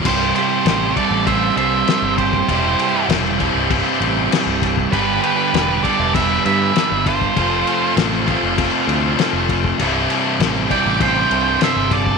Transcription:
<<
  \new Staff \with { instrumentName = "Lead electric guitar" } { \time 4/4 \key c \major \tempo 4 = 99 c''8 c''4 d''8 e''8 e''4 c''8~ | c''4 r2. | b'8 b'4 d''8 e''8 e''4 c''8~ | c''4 r2. |
r4. g''8 g''4 e''8 d''8 | }
  \new Staff \with { instrumentName = "Lead electric guitar" } { \time 4/4 \key c \major g'8 g'4 a'8 c''8 c''4 g'8~ | g'4 r2. | g'8 g'4 a'8 b'8 b'4 f'8~ | f'4 r2. |
r4. d''8 c''4 c''8 a'8 | }
  \new Staff \with { instrumentName = "Tonewheel organ" } { \time 4/4 \key c \major <e' g' c''>1 | <e' g' c''>1 | <d' g' b''>1 | <f' a' c''>1 |
<e' g' c''>1 | }
  \new Staff \with { instrumentName = "Distorted electric guitar" } { \clef bass \time 4/4 \key c \major <c, g, c g e'>4. <c, g, c g e'>2~ <c, g, c g e'>8 | <c, g, c g e'>4. <c, g, c g e'>2~ <c, g, c g e'>8 | <g, d g b d' g'>4. <g, d g b d' g'>2~ <g, d g b d' g'>8 | <f, c f a c' f'>4. <f, c f a c' f'>2~ <f, c f a c' f'>8 |
<c, g, c g e'>4. <c, g, c g e'>2~ <c, g, c g e'>8 | }
  \new Staff \with { instrumentName = "Fingered electric bass" } { \clef bass \time 4/4 \key c \major c,,8 r8 a,,8 r16 a,,8. c,8 r16 g,,8. | e,,8 r8 e,,8. c,,8 r16 a,,8 r16 c,,8. | g,,8 r8 e,,8 r16 e,,8. g,8 r16 g,,8. | f,,8 r8 a,,8. f,,8 r16 d,8 r16 f,,8. |
c,,8 r8 a,,8 r16 a,,8. c,8 r16 g,,8. | }
  \new DrumStaff \with { instrumentName = "Drums" } \drummode { \time 4/4 <cymc bd>8 cymc8 <cymc sn>8 <cymc bd>8 <cymc bd>8 cymc8 <cymc sn>8 <cymc bd>16 bd16 | <cymc bd>8 cymc8 <cymc sn>8 <cymc bd>8 <cymc bd>8 cymc8 <cymc sn>8 <cymc bd>16 bd16 | <cymc bd>8 cymc8 <cymc sn>8 <cymc bd>8 <cymc bd>8 cymc8 <cymc sn>8 <cymc bd>16 bd16 | <cymc bd>8 cymc8 <cymc sn>8 <cymc bd>8 <cymc bd>8 cymc8 <cymc sn>8 <cymc bd>16 bd16 |
<cymc bd>8 cymc8 <cymc sn>8 <cymc bd>8 <cymc bd>8 cymc8 <cymc sn>8 <cymc bd>16 bd16 | }
>>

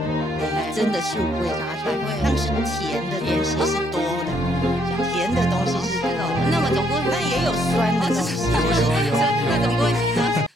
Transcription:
<<
  \new Staff \with { instrumentName = "Violin section" } { \time 3/4 \key ees \major \tempo 4 = 171 r4 ees''4 ees''4 | r4 ees''4 ees''4 | r4 f''4 f''4 | r4 g''4 g''4 |
r4 f''4 f''4 | r4 f''4 f''4 | r4 c''4 c''4 | r4 c''4 c''4 |
r4 d''4 d''4 | r4 d''4 d''4 | }
  \new Staff \with { instrumentName = "Violin section" } { \time 3/4 \key ees \major ees'8 f'8 g'8 f'8 g'4 | ees'8 f'8 g'8 aes'8 g'4 | f'4 g'4 f'4 | ees'4 g'4 ees'4 |
f'4. g'8 aes'4 | f'4. bes'8 aes'4 | g'4 aes'4 g'4 | f'4 aes'4 r4 |
f'4. g'8 aes'4 | f'4. bes'8 aes'4 | }
  \new Staff \with { instrumentName = "Harp" } { \time 3/4 \key ees \major << { <g' ees'' bes''>2.~ | <g' ees'' bes''>2.~ | <g' ees'' bes''>2. | r2. |
r2. | r2. | r2. | r2. |
r2. | r2. | } \\ { <ees bes ees' bes'>2.~ | <ees bes ees' bes'>2. | <d bes f' bes'>2. | <ees bes g' ees''>2. |
<f aes aes' c''>2.~ | <f aes aes' c''>2. | <e c' g' c''>2. | <f c' aes' c''>2. |
<bes, d' f' bes'>2. | <bes, d' aes' bes'>2. | } >> }
  \new Staff \with { instrumentName = "Viola section" } { \time 3/4 \key ees \major r4 <bes bes'>4 <bes bes'>4 | r4 <bes bes'>4 <bes bes'>4 | r4 <bes bes'>4 <bes bes'>4 | r4 <ees' bes'>4 <ees' bes'>4 |
r4 <c' aes'>4 <c' aes'>4 | r4 <c' aes'>4 <c' aes'>4 | r4 <c' g'>4 <c' g'>4 | r4 <c' aes'>4 <c' aes'>4 |
r4 <bes bes'>4 <bes bes'>4 | r4 <bes aes'>4 <bes aes'>4 | }
  \new Staff \with { instrumentName = "Cello section" } { \clef bass \time 3/4 \key ees \major ees,4 r2 | ees,4 r2 | d,4 r2 | ees,4 r2 |
f,4 r2 | f,4 r2 | e,4 r2 | f,4 r2 |
bes,4 r2 | bes,4 r2 | }
  \new Staff \with { instrumentName = "Double bass section" } { \clef bass \time 3/4 \key ees \major ees,4 r2 | ees,4 r2 | d,4 r2 | ees,4 r2 |
f,,4 r2 | f,,4 r2 | e,,4 r2 | f,,4 r2 |
bes,,4 r2 | bes,,4 r2 | }
>>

